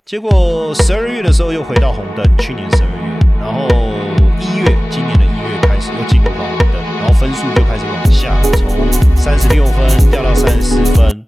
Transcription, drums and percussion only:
0.31 kick
0.79 kick, cross-stick
1.28 kick
1.76 kick, cross-stick
2.25 kick
2.39 cross-stick
2.73 kick, cross-stick
3.21 kick
3.70 kick, cross-stick
4.18 kick
4.66 kick, cross-stick
5.15 kick
5.63 kick, cross-stick
6.12 kick
6.26 cross-stick
6.60 kick, cross-stick
7.08 kick
7.56 kick, cross-stick
8.05 kick, shaker
8.19 shaker
8.44 shaker
8.53 kick, cross-stick, shaker
8.69 shaker
8.93 shaker
9.02 kick, shaker
9.16 shaker
9.41 shaker
9.50 kick, cross-stick, shaker
9.66 shaker
9.89 shaker
9.99 kick, shaker
10.13 cross-stick, shaker
10.38 shaker
10.47 kick, cross-stick, shaker
10.61 shaker
10.85 shaker
10.95 kick, shaker

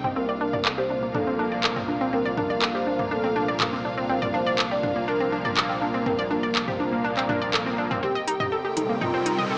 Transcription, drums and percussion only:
0.04 mid tom
0.53 mid tom
0.65 clap
1.14 mid tom
1.64 clap
1.76 mid tom
2.37 mid tom
2.62 clap
2.99 mid tom
3.60 clap, mid tom
4.22 mid tom
4.59 clap
4.83 mid tom
5.45 mid tom
5.57 clap
6.06 mid tom
6.55 clap
6.68 mid tom
7.17 clap
7.29 mid tom
7.54 clap
7.91 mid tom
8.03 mid tom
8.28 closed hi-hat
8.40 mid tom
8.77 closed hi-hat, mid tom
9.01 mid tom
9.26 closed hi-hat
9.39 mid tom

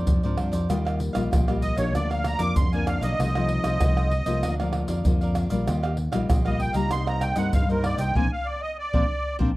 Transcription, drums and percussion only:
0.07 pandeiro, shaker, surdo
0.23 pandeiro, shaker
0.38 pandeiro, tamborim
0.53 pandeiro, shaker, surdo
0.70 pandeiro, tamborim, shaker, surdo
0.86 pandeiro, tamborim, shaker
1.00 pandeiro, shaker
1.15 pandeiro, tamborim, shaker, surdo
1.33 pandeiro, tamborim, shaker, surdo
1.48 pandeiro, tamborim, shaker
1.62 pandeiro, shaker, surdo
1.78 pandeiro, shaker, surdo
1.95 pandeiro, tamborim, shaker, surdo
2.11 pandeiro, tamborim, shaker
2.24 pandeiro, tamborim, shaker
2.39 pandeiro, shaker, surdo
2.56 pandeiro, shaker, surdo
2.73 pandeiro, shaker
2.87 pandeiro, tamborim, shaker
3.03 pandeiro, shaker, surdo
3.20 pandeiro, tamborim, shaker, surdo
3.35 pandeiro, tamborim, shaker
3.49 pandeiro
3.64 pandeiro, tamborim, shaker, surdo
3.81 pandeiro, tamborim, shaker, surdo
3.97 pandeiro, tamborim, shaker
4.11 pandeiro
4.26 pandeiro, shaker, surdo
4.43 pandeiro, tamborim, shaker, surdo
4.60 pandeiro, tamborim, shaker
4.73 pandeiro, tamborim
4.88 pandeiro, shaker, surdo
5.05 pandeiro, shaker, surdo
5.21 pandeiro, shaker
5.35 pandeiro, tamborim, shaker
5.50 pandeiro, shaker, surdo
5.67 pandeiro, tamborim, shaker, surdo
5.83 pandeiro, tamborim, shaker
5.97 pandeiro
6.13 pandeiro, tamborim, shaker, surdo
6.30 pandeiro, tamborim, shaker, surdo
6.46 pandeiro, tamborim, shaker
6.60 pandeiro, surdo
6.74 pandeiro, shaker, surdo
6.91 pandeiro, tamborim, shaker, surdo
7.07 pandeiro, tamborim, shaker
7.21 pandeiro, tamborim, shaker
7.36 pandeiro, shaker, surdo
7.53 pandeiro, shaker, surdo
7.70 pandeiro, shaker
7.84 pandeiro, tamborim
7.98 pandeiro, shaker, surdo
8.15 surdo
8.94 surdo
9.40 surdo

